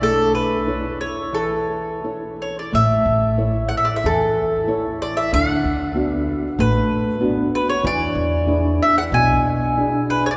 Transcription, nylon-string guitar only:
X:1
M:4/4
L:1/8
Q:1/4=93
K:A
V:1 name="Nylon-string guitar"
A,2 [EAc]2 E,2 [EAc]2 | A,2 [EAc]2 E,2 [EAc]2 | D,2 [B,DF]2 A,2 [B,DF]2 | E,2 [DEG]2 B,,2 [DEG]2 |]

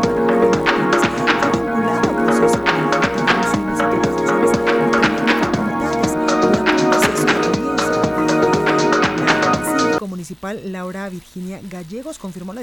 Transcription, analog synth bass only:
X:1
M:4/4
L:1/16
Q:"Swing 16ths" 1/4=120
K:Bbm
V:1 name="Analog synth bass" clef=bass
B,,,2 z B,,, z4 A,,, z F,,, A,,, z2 B,,, B,,, | z3 B,,, z4 D,, z B,,, B,,, z B,,,3- | B,,,2 z B,,, z4 A,,, z4 F,,, E,, D,, | z3 B,,, z4 D,, z B,,, B,,, z B,,,3- |
B,,,2 z B,,, z4 A,,, z F,,, A,,, z2 B,,, B,,, |]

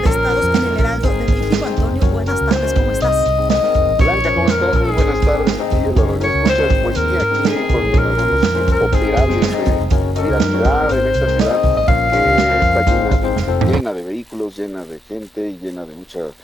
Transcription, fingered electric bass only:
X:1
M:4/4
L:1/16
Q:1/4=122
K:Abmix
V:1 name="Fingered electric bass" clef=bass
B,,,3 F,,3 B,,,2 A,,,2 A,,,3 z F,,, F,,, | G,,,3 D,,3 A,,,2 C,,2 C,,3 z F,,, =A,,, | B,,,3 F,,3 B,,,2 A,,,2 A,,,3 z F,,, F,,, | G,,,3 D,,3 A,,,2 E,,2 A,,3 z D,, =A,,, |
B,,,3 D,, F,,3 B,,, A,,,2 G,,,3 z G,,, F,,, | G,,,3 D,, G,,2 A,,,2 A,,,2 C,,3 z C,, =A,,, | B,,,3 D,,3 F,,2 A,,,2 A,,,2 F,,, F,,, F,,2 |]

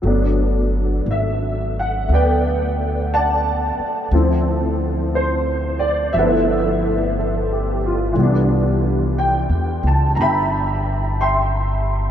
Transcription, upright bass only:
X:1
M:4/4
L:1/8
Q:"Swing" 1/4=60
K:G
V:1 name="Upright bass" clef=bass
G,,,2 _A,,,2 D,,3 z | D,,4 G,,,4 | C,,2- (3C,, E,, ^C,, G,,,4 |]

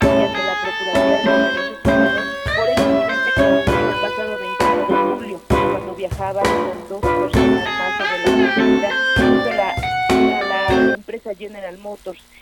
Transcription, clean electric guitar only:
X:1
M:12/8
L:1/8
Q:3/8=66
K:Ador
V:1 name="Clean electric guitar"
[A,,G,^CE] z2 [G,CE] [A,,G,CE] z [A,,G,CE] z2 [G,CE] z [G,CE] | [G,D=FB] z2 [DFB] [G,DFB] z [G,DFB] z2 [DFB] z [DFB] | [D,A,CF] z2 [A,CF] [D,A,CF] z [D,A,CF] z2 [A,CF] z [A,CF] |]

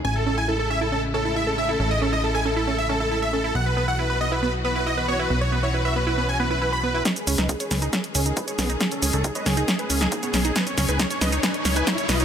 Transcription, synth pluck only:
X:1
M:4/4
L:1/16
Q:1/4=137
K:C#m
V:1 name="Synth pluck"
C z C E E A C E C z C E E A C E | C z C E E A C E C z C E E A C E | B, z B, E E B B, E B, z B, E E B B, E | B, z B, E E B B, E B, z B, E E B B, E |
C z C D D c C D C z C D D c C D | C z C D D c C D C z C D D c C D | C z C D D c C D C z C D D c C D |]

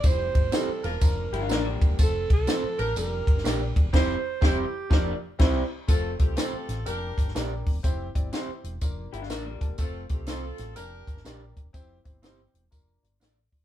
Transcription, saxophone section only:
X:1
M:4/4
L:1/16
Q:"Swing" 1/4=123
K:F
V:1 name="Saxophone section"
[EGc] z4 z [DFB]3 z6 z | [CFA] z4 z [DGB]3 z6 z | [EGc]2 z2 [EGc]2 z8 z2 | [CFA]2 [CEG]2 [CFA]4 [DGB]4 z4 |
z16 | [CFA]2 [CEG]2 [CFA]4 [DGB]4 z4 | z16 |]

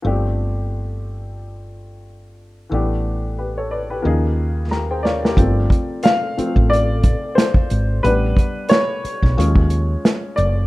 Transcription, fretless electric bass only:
X:1
M:4/4
L:1/16
Q:"Swing 16ths" 1/4=90
K:Aphr
V:1 name="Fretless electric bass" clef=bass
G,,,16 | A,,,8 _E,,8 | G,,,2 z4 z A,,,4 z3 _A,,,2 | A,,,2 z4 z =B,,, _E,,4 z2 ^F,,,2 |]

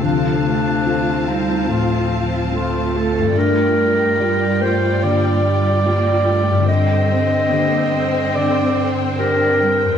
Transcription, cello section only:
X:1
M:4/4
L:1/8
Q:1/4=72
K:Gm
V:1 name="Cello section"
F, A, A, G, F,2 A,2- | A,2 G, A, B, G, B, A, | G, C B, C3 D G, |]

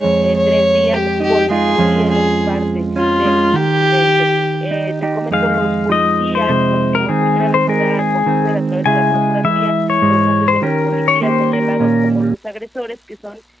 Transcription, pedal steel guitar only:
X:1
M:3/4
L:1/16
Q:1/4=102
K:Fm
V:1 name="Pedal steel guitar"
z12 | z12 | z12 | f4 e3 c4 B |
A3 c B2 A4 z2 | a4 _f3 d4 c | B3 d c2 B4 z2 |]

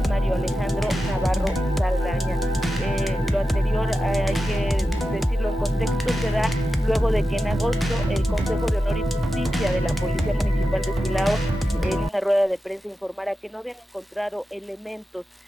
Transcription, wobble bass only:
X:1
M:4/4
L:1/16
Q:"Swing 16ths" 1/4=139
K:Em
V:1 name="Wobble bass" clef=bass
E,,,12 B,,,2 G,,,2 | z3 E,,,4 E,,,8- E,,, | E,,,12 B,,,2 G,,,2 | z3 E,,,4 E,,,4- E,,, F,,,4 |
E,,,12 B,,,2 G,,,2 | z3 E,,,4 E,,,8- E,,, | E,,,12 B,,,2 G,,,2 |]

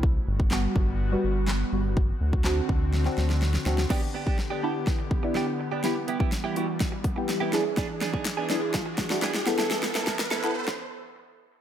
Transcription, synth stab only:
X:1
M:4/4
L:1/16
Q:1/4=124
K:G
V:1 name="Synth stab"
z4 [G,B,F]3 z2 [G,B,F]3 z2 [G,B,F]2 | z4 [CDF]3 z2 [CDF]3 z2 [CDF]2 | [B,DG]4 z2 [B,DE]3 z2 [B,DE]3 z2 | [B,EG]4 z2 [B,EF]3 z2 [B,EG]3 [DE^G]2- |
[DE^G]4 z2 [DEG]3 z2 [DEF]3 [B,EA]2- | [B,EA]4 z2 [B,EA]2 z8 |]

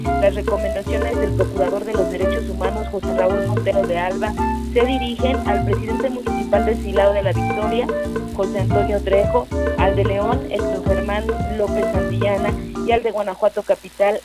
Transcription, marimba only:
X:1
M:4/4
L:1/16
Q:"Swing 16ths" 1/4=111
K:F
V:1 name="Marimba"
[CDF_A]4 z2 [CDFA] z [CDFA] z2 [CDFA] z2 [CDFA] z | [B,DFG]4 z2 [B,DFG] z [B,DFG] z2 [B,DFG] z2 [B,DFG] z | [B,CFG]4 z2 [B,CFG] z [B,CFG] z2 [B,CFG] z2 [B,CFG] z | [B,DFA]4 z2 [B,DFA] z [B,DFA] z2 [B,DFA] z2 [B,DFA] z |
[CDF_A]4 z2 [CDFA] z [CDFA] z2 [CDFA] z2 [CDFA] z | [B,DFG]4 z2 [B,DFG] z [B,DFG] z2 [B,DFG] z2 [B,DFG] z |]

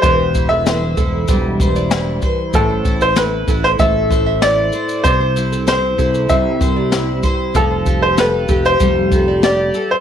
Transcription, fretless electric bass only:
X:1
M:4/4
L:1/8
Q:1/4=96
K:C
V:1 name="Fretless electric bass" clef=bass
E,,,3 E,,, E,,,3 z | A,,,3 A,,, A,,,3 z | C,,3 C,, C,,3 z | F,,,3 F,,, F,,,3 z |]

